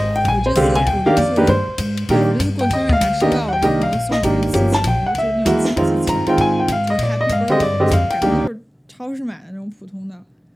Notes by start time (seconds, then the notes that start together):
Already playing: G#1 D#5
0.16 G5
0.25 A#1 G#5, kick, ride
0.46 C5
0.55 C2 D3 G#3 C4 G4 F5, kick, hi-hat pedal, ride
0.75 G#5, ride
0.86 D#2 G5, kick, ride
1.06 D#3 A#3 D4 G4 F5
1.17 F2 D5, kick, hi-hat pedal, ride
1.36 D#3 A#3 D4 G4 B4, ride
1.47 G2 C5, kick, ride
1.68 muted upright bass stroke
1.78 G#2, kick, hi-hat pedal, ride
1.97 ride
2.09 A#2 D#3 A#3 D4 G4, kick, ride
2.39 G2, kick, hi-hat pedal, ride
2.59 G5, ride
2.70 D#2 D#5, kick, ride
2.89 F5, kick
3.01 D2, kick, hi-hat pedal, ride
3.20 D#3 A#3 D4 G4 D#5, ride
3.31 D#2, kick, ride
3.48 F#5
3.53 G5
3.62 C2 D#3 A#3 D4 G4 D#5, kick, hi-hat pedal, ride
3.81 F5, ride
3.92 A#1, kick, ride
4.11 D#5, snare
4.23 G#1 D#3 A#3 D4 G4, kick, hi-hat pedal, ride
4.43 ride
4.53 G1 F3 A#3 C#4 G4, kick, ride
4.72 A5, snare
4.84 A#1 G5, kick, hi-hat pedal, ride
5.03 F#5, muted upright bass stroke
5.14 C#2 E5, kick, ride
5.45 D#2 E3 G#3 A#3 F#4, kick, hi-hat pedal, ride
5.65 snare
5.76 F2 D#3 G#3 C4 F4, kick, ride
6.07 G2 A#5, kick, hi-hat pedal, ride
6.26 D#3 G#3 C4 F4 G5, muted upright bass stroke, ride
6.37 G#2 G#5, kick, ride
6.60 G5
6.68 G#2 F5, kick, hi-hat pedal, ride
6.87 D#5, ride
6.98 A#2, kick, ride
7.03 D5
7.21 D#5
7.29 G#2 F5, kick, hi-hat pedal, ride
7.48 D3 G#3 C4 G4 D#5, muted upright bass stroke, ride
7.60 G2 D5, kick, ride
7.80 D3 G#3 C4 G4 D#5
7.91 F2 F5, kick, hi-hat pedal, ride
8.09 G5, muted upright bass stroke, ride
8.21 D#2 D#3 A#3 D4 G4, kick, ride
8.31 D2
8.41 A#1